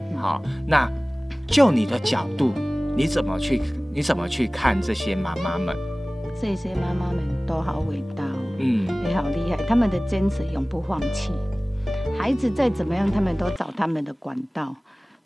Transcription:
0.00 0.41 G2 loud
0.00 0.42 C3 medium
0.00 0.44 A#3 soft
0.00 0.44 C4 soft
0.00 0.80 E4 soft
0.44 1.46 C2 loud
0.44 0.94 C3 medium
0.81 1.68 E4 medium
0.96 1.46 C3 medium
1.49 2.52 G2 loud
1.49 1.99 C3 medium
1.49 1.68 A#4 loud
1.69 1.86 D4 medium
1.88 2.04 C4 medium
2.02 2.36 A#2 medium
2.02 2.21 A#4 loud
2.22 2.39 D4 loud
2.36 2.55 A2 medium
2.36 2.56 C4 loud
2.54 3.57 G1 loud
2.54 3.04 G2 medium
2.54 3.61 D4 loud
3.07 3.57 G2 medium
3.44 4.65 B3 soft
3.60 4.62 D2 loud
3.60 4.10 G2 medium
3.98 4.65 D4 soft
4.13 4.62 G2 medium
4.13 4.64 F4 medium
4.65 5.67 D2 loud
4.65 5.15 D3 medium
4.65 4.84 F4 loud
4.82 5.00 C5 loud
5.00 5.54 A4 medium
5.00 5.35 D5 medium
5.19 5.68 D3 medium
5.36 6.41 D5 loud
5.55 6.06 A4 soft
5.69 6.72 A1 loud
5.69 6.21 D3 medium
6.07 6.23 A4 soft
6.24 6.73 D3 medium
6.24 6.75 A4 medium
6.74 7.77 C2 loud
6.74 7.25 C3 medium
6.74 8.85 C4 medium
6.74 8.85 E4 medium
6.74 7.11 A#4 medium
6.74 7.65 C5 medium
7.12 8.16 A#4 medium
7.30 7.79 C3 medium
7.65 8.34 D5 medium
7.80 8.83 G2 loud
7.80 8.31 C3 medium
8.18 8.86 A#4 medium
8.33 8.83 C3 medium
8.33 8.85 C5 medium
8.87 9.89 G1 loud
8.87 9.36 G3 medium
8.87 9.06 F4 loud
9.05 9.23 D5 loud
9.24 9.77 G4 medium
9.24 9.57 D5 medium
9.41 9.90 G3 medium
9.58 10.64 D5 loud
9.78 9.92 G4 medium
9.92 10.94 C2 loud
9.92 10.43 C3 medium
10.30 10.98 A#4 soft
10.48 10.97 C3 medium
10.83 10.98 C5 soft
10.98 12.00 G1 loud
10.98 11.48 G3 medium
10.98 11.18 D5 loud
11.52 12.01 G3 medium
11.87 12.03 G4 soft
11.87 12.05 D5 loud
12.04 13.07 D2 loud
12.04 12.54 D3 medium
12.04 13.09 D4 medium
12.04 12.22 A4 loud
12.22 13.11 F#4 loud
12.57 12.91 E3 medium
12.92 13.10 F#3 medium
13.09 13.56 G1 loud
13.09 13.56 G3 medium
13.09 13.56 B3 medium
13.09 13.56 F4 medium
13.09 13.56 G4 medium
13.09 13.44 D5 medium
13.45 13.56 D5 medium

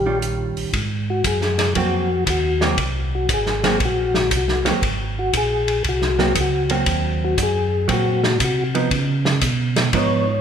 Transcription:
0.00 0.53 A#1 medium
0.00 0.19 G4 medium
0.06 0.70 D#3 soft
0.06 0.70 G3 medium
0.06 0.70 C#4 soft
0.06 0.71 F4 medium
0.22 closed hi-hat soft
0.57 0.65 A#1 soft
0.57 open hi-hat soft
0.73 1.23 G#2 medium
0.73 kick soft
0.73 ride medium
1.10 1.25 F#4 medium
1.24 1.74 F#2 medium
1.24 1.73 G#4 medium
1.24 kick soft
1.24 hi-hat pedal soft
1.24 ride medium
1.41 snare soft
1.58 snare soft
1.58 ride soft
1.75 2.25 F2 medium
1.75 2.07 F#3 medium
1.75 2.07 A#3 medium
1.75 2.07 C4 medium
1.75 2.24 F#4 medium
1.75 kick soft
1.75 ride medium
2.26 2.76 D#2 medium
2.26 2.62 F#4 medium
2.26 kick soft
2.26 hi-hat pedal medium
2.26 ride medium
2.61 2.76 F#3 medium
2.61 2.77 A#3 medium
2.61 2.77 C4 medium
2.61 snare soft
2.77 3.27 C2 medium
2.77 kick soft
2.77 ride medium
3.15 3.30 F#4 medium
3.29 3.78 G#1 medium
3.29 kick soft
3.29 hi-hat pedal medium
3.29 ride medium
3.33 3.79 G#4 medium
3.46 snare soft
3.64 3.79 F#3 medium
3.64 3.79 A#3 medium
3.64 3.79 C4 medium
3.64 snare soft
3.64 ride soft
3.80 4.30 A#1 medium
3.80 kick soft
3.80 ride medium
3.85 4.30 F#4 medium
4.14 snare soft
4.31 4.63 C2 medium
4.31 kick soft
4.31 hi-hat pedal medium
4.31 ride medium
4.37 4.68 F#4 medium
4.48 snare soft
4.64 4.73 C2 soft
4.64 4.80 F#3 medium
4.64 4.81 A#3 medium
4.64 4.81 C4 medium
4.64 snare soft
4.64 ride soft
4.82 5.31 G#1 medium
4.82 kick soft
4.82 ride medium
5.19 5.34 F#4 medium
5.33 5.83 A#1 medium
5.33 kick soft
5.33 hi-hat pedal soft
5.33 ride medium
5.37 5.83 G#4 medium
5.68 ride soft
5.84 6.34 C2 medium
5.84 kick soft
5.84 ride medium
5.89 6.34 F#4 medium
6.02 snare soft
6.19 6.34 F#3 medium
6.19 6.34 A#3 medium
6.19 6.34 C4 medium
6.19 snare soft
6.35 6.85 C#2 medium
6.35 kick soft
6.35 hi-hat pedal medium
6.35 ride medium
6.41 6.72 F#4 medium
6.70 7.35 F#3 soft
6.70 7.35 A#3 medium
6.70 7.35 C4 medium
6.70 ride soft
6.86 7.36 D#2 medium
6.86 kick soft
6.86 ride medium
7.25 7.39 F#4 medium
7.38 7.87 F#2 medium
7.38 kick soft
7.38 hi-hat pedal medium
7.38 ride medium
7.43 7.88 G#4 medium
7.88 8.38 A#2 medium
7.88 8.19 F#3 medium
7.88 8.20 A#3 medium
7.88 8.20 C4 medium
7.88 kick soft
7.88 ride medium
7.93 8.38 F#4 medium
8.24 snare soft
8.40 8.89 C3 medium
8.40 kick soft
8.40 hi-hat pedal soft
8.40 ride medium
8.44 8.64 F#4 medium
8.75 8.89 F3 medium
8.75 8.89 B3 medium
8.75 8.90 D#4 medium
8.75 ride soft
8.91 9.40 C#3 medium
8.91 kick soft
8.91 ride medium
9.25 snare soft
9.41 9.91 B2 medium
9.41 kick soft
9.41 hi-hat pedal soft
9.41 ride medium
9.76 snare medium
9.76 ride soft
9.93 10.41 G#2 medium
9.93 10.24 F3 medium
9.93 10.25 B3 medium
9.93 10.25 D#4 medium
9.93 10.41 C#5 medium
9.93 kick soft
9.93 ride medium

